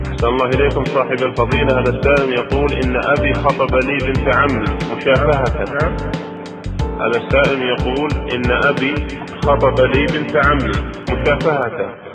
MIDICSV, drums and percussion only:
0, 0, Header, 1, 2, 480
1, 0, Start_track
1, 0, Key_signature, -2, "major"
1, 0, Tempo, 659341
1, 1107, Time_signature, 4, 2, 24, 8
1, 8466, End_track
2, 0, Start_track
2, 0, Title_t, "Drums"
2, 37, Note_on_c, 9, 42, 56
2, 109, Note_off_c, 9, 42, 0
2, 135, Note_on_c, 9, 42, 101
2, 145, Note_on_c, 9, 36, 100
2, 208, Note_off_c, 9, 42, 0
2, 218, Note_off_c, 9, 36, 0
2, 284, Note_on_c, 9, 42, 36
2, 357, Note_off_c, 9, 42, 0
2, 382, Note_on_c, 9, 42, 69
2, 389, Note_on_c, 9, 36, 93
2, 455, Note_off_c, 9, 42, 0
2, 462, Note_off_c, 9, 36, 0
2, 517, Note_on_c, 9, 42, 53
2, 590, Note_off_c, 9, 42, 0
2, 625, Note_on_c, 9, 38, 111
2, 628, Note_on_c, 9, 42, 92
2, 698, Note_off_c, 9, 38, 0
2, 701, Note_off_c, 9, 42, 0
2, 861, Note_on_c, 9, 42, 68
2, 934, Note_off_c, 9, 42, 0
2, 994, Note_on_c, 9, 42, 56
2, 1066, Note_off_c, 9, 42, 0
2, 1102, Note_on_c, 9, 42, 98
2, 1106, Note_on_c, 9, 36, 126
2, 1175, Note_off_c, 9, 42, 0
2, 1179, Note_off_c, 9, 36, 0
2, 1234, Note_on_c, 9, 42, 37
2, 1307, Note_off_c, 9, 42, 0
2, 1353, Note_on_c, 9, 42, 69
2, 1425, Note_off_c, 9, 42, 0
2, 1477, Note_on_c, 9, 36, 95
2, 1484, Note_on_c, 9, 42, 46
2, 1549, Note_off_c, 9, 36, 0
2, 1557, Note_off_c, 9, 42, 0
2, 1578, Note_on_c, 9, 42, 91
2, 1583, Note_on_c, 9, 38, 119
2, 1651, Note_off_c, 9, 42, 0
2, 1656, Note_off_c, 9, 38, 0
2, 1727, Note_on_c, 9, 42, 36
2, 1799, Note_off_c, 9, 42, 0
2, 1822, Note_on_c, 9, 38, 34
2, 1833, Note_on_c, 9, 36, 97
2, 1836, Note_on_c, 9, 42, 74
2, 1895, Note_off_c, 9, 38, 0
2, 1905, Note_off_c, 9, 36, 0
2, 1909, Note_off_c, 9, 42, 0
2, 1956, Note_on_c, 9, 42, 56
2, 2029, Note_off_c, 9, 42, 0
2, 2055, Note_on_c, 9, 42, 104
2, 2065, Note_on_c, 9, 36, 101
2, 2128, Note_off_c, 9, 42, 0
2, 2138, Note_off_c, 9, 36, 0
2, 2204, Note_on_c, 9, 42, 36
2, 2277, Note_off_c, 9, 42, 0
2, 2302, Note_on_c, 9, 42, 70
2, 2309, Note_on_c, 9, 36, 94
2, 2375, Note_off_c, 9, 42, 0
2, 2382, Note_off_c, 9, 36, 0
2, 2437, Note_on_c, 9, 42, 53
2, 2448, Note_on_c, 9, 38, 35
2, 2510, Note_off_c, 9, 42, 0
2, 2521, Note_off_c, 9, 38, 0
2, 2545, Note_on_c, 9, 38, 115
2, 2548, Note_on_c, 9, 42, 91
2, 2618, Note_off_c, 9, 38, 0
2, 2621, Note_off_c, 9, 42, 0
2, 2685, Note_on_c, 9, 36, 94
2, 2758, Note_off_c, 9, 36, 0
2, 2780, Note_on_c, 9, 42, 68
2, 2853, Note_off_c, 9, 42, 0
2, 2914, Note_on_c, 9, 42, 58
2, 2987, Note_off_c, 9, 42, 0
2, 3023, Note_on_c, 9, 42, 94
2, 3027, Note_on_c, 9, 36, 125
2, 3096, Note_off_c, 9, 42, 0
2, 3099, Note_off_c, 9, 36, 0
2, 3155, Note_on_c, 9, 42, 39
2, 3227, Note_off_c, 9, 42, 0
2, 3273, Note_on_c, 9, 42, 70
2, 3345, Note_off_c, 9, 42, 0
2, 3396, Note_on_c, 9, 36, 93
2, 3403, Note_on_c, 9, 42, 47
2, 3469, Note_off_c, 9, 36, 0
2, 3475, Note_off_c, 9, 42, 0
2, 3497, Note_on_c, 9, 42, 93
2, 3503, Note_on_c, 9, 38, 119
2, 3570, Note_off_c, 9, 42, 0
2, 3575, Note_off_c, 9, 38, 0
2, 3647, Note_on_c, 9, 42, 38
2, 3720, Note_off_c, 9, 42, 0
2, 3753, Note_on_c, 9, 36, 99
2, 3758, Note_on_c, 9, 42, 74
2, 3826, Note_off_c, 9, 36, 0
2, 3830, Note_off_c, 9, 42, 0
2, 3877, Note_on_c, 9, 42, 54
2, 3950, Note_off_c, 9, 42, 0
2, 3976, Note_on_c, 9, 42, 106
2, 3986, Note_on_c, 9, 36, 101
2, 4049, Note_off_c, 9, 42, 0
2, 4059, Note_off_c, 9, 36, 0
2, 4124, Note_on_c, 9, 42, 35
2, 4197, Note_off_c, 9, 42, 0
2, 4222, Note_on_c, 9, 42, 71
2, 4229, Note_on_c, 9, 36, 91
2, 4294, Note_off_c, 9, 42, 0
2, 4302, Note_off_c, 9, 36, 0
2, 4357, Note_on_c, 9, 42, 51
2, 4430, Note_off_c, 9, 42, 0
2, 4466, Note_on_c, 9, 38, 108
2, 4469, Note_on_c, 9, 42, 94
2, 4539, Note_off_c, 9, 38, 0
2, 4542, Note_off_c, 9, 42, 0
2, 4701, Note_on_c, 9, 42, 65
2, 4774, Note_off_c, 9, 42, 0
2, 4835, Note_on_c, 9, 42, 59
2, 4907, Note_off_c, 9, 42, 0
2, 4945, Note_on_c, 9, 42, 96
2, 4947, Note_on_c, 9, 36, 123
2, 5017, Note_off_c, 9, 42, 0
2, 5020, Note_off_c, 9, 36, 0
2, 5192, Note_on_c, 9, 42, 67
2, 5265, Note_off_c, 9, 42, 0
2, 5317, Note_on_c, 9, 36, 99
2, 5324, Note_on_c, 9, 42, 46
2, 5389, Note_off_c, 9, 36, 0
2, 5396, Note_off_c, 9, 42, 0
2, 5417, Note_on_c, 9, 42, 94
2, 5422, Note_on_c, 9, 38, 119
2, 5490, Note_off_c, 9, 42, 0
2, 5495, Note_off_c, 9, 38, 0
2, 5660, Note_on_c, 9, 38, 35
2, 5672, Note_on_c, 9, 36, 93
2, 5674, Note_on_c, 9, 42, 76
2, 5733, Note_off_c, 9, 38, 0
2, 5745, Note_off_c, 9, 36, 0
2, 5747, Note_off_c, 9, 42, 0
2, 5796, Note_on_c, 9, 42, 53
2, 5868, Note_off_c, 9, 42, 0
2, 5895, Note_on_c, 9, 42, 105
2, 5905, Note_on_c, 9, 36, 102
2, 5967, Note_off_c, 9, 42, 0
2, 5978, Note_off_c, 9, 36, 0
2, 6043, Note_on_c, 9, 42, 37
2, 6116, Note_off_c, 9, 42, 0
2, 6141, Note_on_c, 9, 42, 72
2, 6149, Note_on_c, 9, 36, 95
2, 6214, Note_off_c, 9, 42, 0
2, 6222, Note_off_c, 9, 36, 0
2, 6277, Note_on_c, 9, 42, 52
2, 6288, Note_on_c, 9, 38, 34
2, 6349, Note_off_c, 9, 42, 0
2, 6361, Note_off_c, 9, 38, 0
2, 6385, Note_on_c, 9, 38, 111
2, 6387, Note_on_c, 9, 42, 93
2, 6457, Note_off_c, 9, 38, 0
2, 6460, Note_off_c, 9, 42, 0
2, 6525, Note_on_c, 9, 36, 91
2, 6531, Note_on_c, 9, 42, 37
2, 6598, Note_off_c, 9, 36, 0
2, 6603, Note_off_c, 9, 42, 0
2, 6620, Note_on_c, 9, 42, 65
2, 6693, Note_off_c, 9, 42, 0
2, 6753, Note_on_c, 9, 42, 56
2, 6826, Note_off_c, 9, 42, 0
2, 6862, Note_on_c, 9, 42, 93
2, 6866, Note_on_c, 9, 36, 122
2, 6935, Note_off_c, 9, 42, 0
2, 6939, Note_off_c, 9, 36, 0
2, 6994, Note_on_c, 9, 42, 39
2, 7067, Note_off_c, 9, 42, 0
2, 7112, Note_on_c, 9, 42, 68
2, 7184, Note_off_c, 9, 42, 0
2, 7236, Note_on_c, 9, 36, 97
2, 7244, Note_on_c, 9, 42, 47
2, 7309, Note_off_c, 9, 36, 0
2, 7316, Note_off_c, 9, 42, 0
2, 7337, Note_on_c, 9, 42, 92
2, 7343, Note_on_c, 9, 38, 118
2, 7410, Note_off_c, 9, 42, 0
2, 7415, Note_off_c, 9, 38, 0
2, 7486, Note_on_c, 9, 42, 36
2, 7559, Note_off_c, 9, 42, 0
2, 7593, Note_on_c, 9, 36, 97
2, 7595, Note_on_c, 9, 42, 73
2, 7665, Note_off_c, 9, 36, 0
2, 7668, Note_off_c, 9, 42, 0
2, 7715, Note_on_c, 9, 42, 53
2, 7788, Note_off_c, 9, 42, 0
2, 7814, Note_on_c, 9, 42, 104
2, 7825, Note_on_c, 9, 36, 103
2, 7887, Note_off_c, 9, 42, 0
2, 7898, Note_off_c, 9, 36, 0
2, 7962, Note_on_c, 9, 42, 36
2, 8034, Note_off_c, 9, 42, 0
2, 8059, Note_on_c, 9, 42, 70
2, 8069, Note_on_c, 9, 36, 93
2, 8132, Note_off_c, 9, 42, 0
2, 8141, Note_off_c, 9, 36, 0
2, 8195, Note_on_c, 9, 42, 52
2, 8268, Note_off_c, 9, 42, 0
2, 8304, Note_on_c, 9, 38, 108
2, 8307, Note_on_c, 9, 42, 93
2, 8377, Note_off_c, 9, 38, 0
2, 8379, Note_off_c, 9, 42, 0
2, 8466, End_track
0, 0, End_of_file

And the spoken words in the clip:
أحسن الله إليكم صاحب الفضيلة. هذا السائل يقول إن أبي خطب لي بنت عمي مشافهة نعم. هذا السائل يقول إن أبي خطب لي بنت عمي مشافهة